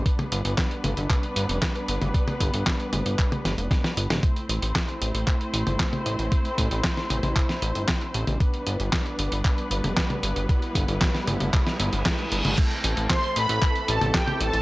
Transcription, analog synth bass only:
X:1
M:4/4
L:1/16
Q:1/4=115
K:Am
V:1 name="Analog synth bass" clef=bass
z2 G,,, G,,, z2 G,,, G,,, z2 G,,, F,,, z2 G,,, G,,, | z2 G,,, G,,, z2 G,,, G,,, z2 G,,, F,,, z2 G,,, G,,, | z2 A,,, A,,, z2 A,,, A,,, z2 A,,, G,,, z2 A,,, A,,, | z2 A,,, A,,, z2 A,,, A,,, z2 A,,, G,,, z2 A,,, A,,, |
z2 G,,, G,,, z2 G,,, G,,, z2 G,,, F,,, z2 G,,, G,,, | z2 G,,, G,,, z2 G,,, G,,, z2 G,,, G,,, z2 G,,, G,,, | z2 A,,, A,,, z2 A,,, A,,, z2 A,,, A,,, z2 A,,, A,,, |]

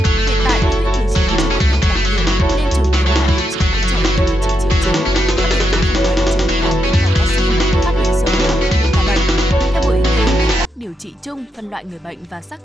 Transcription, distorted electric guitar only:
X:1
M:4/4
L:1/16
Q:"Swing 16ths" 1/4=135
K:F#m
V:1 name="Distorted electric guitar" clef=bass
F, A, F, E, F, z4 z F, E, z C A, z | F, A, F, E, F, z4 z F, F, z E, A, z | F, A, F, E, F, z4 z F, E, z C A, z | F, A, F, E, F, z4 z F, E, z C A, z |
F, A, F, E, F, z4 z F, E, z C A, z | F, A, F, E, F, z4 z F, E, z C A, z |]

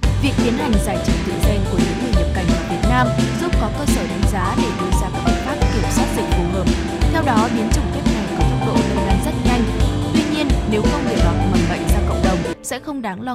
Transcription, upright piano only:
X:1
M:4/4
L:1/8
Q:"Swing" 1/4=172
K:G
V:1 name="Upright piano"
z2 A B d [_e=e]3 | d A G z d2 e g | e [_e=e]4 z3 | z [^c'd'] _b d' b g =f d |
[Bfg] [Bg] [d_b] [db] g4- | g2 z6 | [_Bfg] [Bg] [d_b] [db] g4- | g2 z4 B d |
e [fg]4 e d B |]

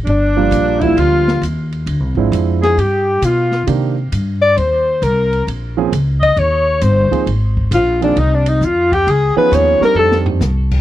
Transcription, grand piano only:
X:1
M:4/4
L:1/8
Q:"Swing" 1/4=133
K:Gphr
V:1 name="Grand piano"
z [F,G,B,DF]2 [F,G,B,DF]3 z2 | z [F,A,CD_F]3 z4 | [E,B,CDG] z6 z | z [F,B,C_DA] z4 z [F,B,CEA] |
z3 [F,B,CEA] z4 | z [F,_C_DEA]2 [G,=C=DEG]3 z2 |]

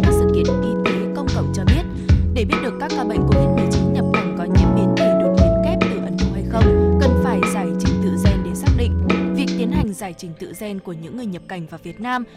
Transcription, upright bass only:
X:1
M:4/4
L:1/16
Q:"Swing 16ths" 1/4=73
K:E
V:1 name="Upright bass" clef=bass
E,,,3 z3 F,,,2 z2 E,,,2 z3 C,, | F,,,2 F,,,2 z2 B,,,2 z2 A,,,2 z2 B,,,2 | E,,3 z3 F,,2 z2 E,,2 z3 C,, |]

